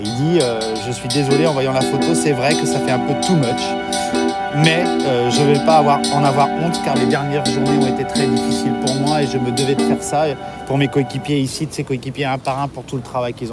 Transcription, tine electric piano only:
X:1
M:4/4
L:1/16
Q:"Swing 16ths" 1/4=85
K:Glyd
V:1 name="Tine electric piano"
z6 z [B,EG] z2 [B,EG] [B,EG]2 z [B,EG]2- | [B,EG]6- [B,EG] [B,EG] z2 [B,EG] [B,EG]2 z [^A,DG]2- | [^A,DG]6- [A,DG] [_B,DG] z2 [B,DG] [B,DG]2 z [B,DG]2- | [_B,DG]6- [B,DG] [B,DG] z8 |]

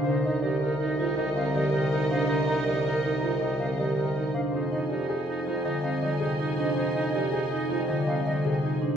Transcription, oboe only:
X:1
M:6/4
L:1/8
Q:1/4=161
K:Fdor
V:1 name="Oboe"
E E E E E E E E E E E E | E E E E E E E E E E E z | E E E E E E E E E E E E | E E E E E E E E E E E z |]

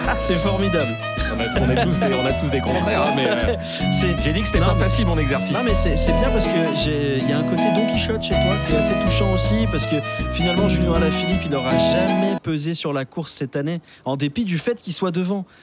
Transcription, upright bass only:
X:1
M:3/4
L:1/8
Q:"Swing" 1/4=160
K:E
V:1 name="Upright bass" clef=bass
A,,,6 | B,,,2 C,,2 D,,2 | E,,6 | E,,2 C,,2 B,,,2 |
A,,,6 | E,,,6 | B,,,6 | E,,,2 C,,2 B,,,2 |
A,,,6 | B,,,2 C,,2 D,,2 | E,,6 |]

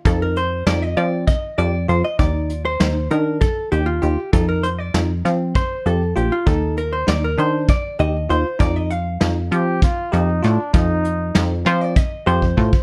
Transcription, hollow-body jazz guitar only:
X:1
M:7/8
L:1/16
Q:1/4=98
K:Fmix
V:1 name="Hollow-body jazz guitar"
A B c2 d e d2 e2 d2 c e | d3 c3 B2 A2 G F G2 | A B c d2 z3 c2 A2 G F | A2 B c d B c2 d2 e2 c2 |
d e f4 z8 | z6 c d e2 c4 |]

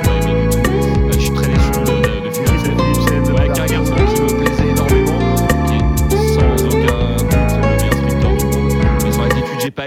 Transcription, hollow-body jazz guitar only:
X:1
M:4/4
L:1/8
Q:"Swing 16ths" 1/4=99
K:A
V:1 name="Hollow-body jazz guitar"
[E,A,B,CG]4- [E,A,B,CG] [E,A,B,CG]3 | [=CD=FA_B]4- [CDFAB] [_B,CDFA]3 | [=CD=FA_B]4- [CDFAB] [_B,CDFA]2 z | [E,A,B,CG]4- [E,A,B,CG] [E,A,B,CG]3 |]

